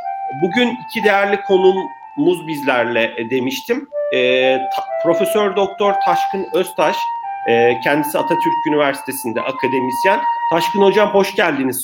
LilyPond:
\new Staff \with { instrumentName = "Flute" } { \time 4/4 \key a \phrygian \tempo 4 = 63 g''8 a''8 g''8. bes''16 a''4.~ a''16 r16 | d''8 g''8 e''8 f''8 g''8 a''8 bes''8 g''8 | a''8 bes''8 a''8. c'''16 bes''4.~ bes''16 r16 | }